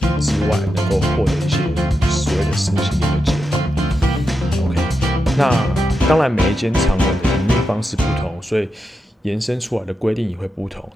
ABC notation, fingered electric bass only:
X:1
M:4/4
L:1/16
Q:"Swing 16ths" 1/4=121
K:Dm
V:1 name="Fingered electric bass" clef=bass
D,,4 G,,3 D,,3 D,3 D,,3 | D,,4 G,,3 D,,3 D,3 D,,3 | C,,4 E,,3 C,,3 C,3 C,,3 | C,, z2 C,, z2 C,, z C,, z C,, z C,, z3 |
D,,2 z12 z2 |]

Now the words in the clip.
之外，能够获得一些所谓的身心灵的解放。OK。那当然，每一间场馆的营运方式不同，所以延伸出来的规定也会不同。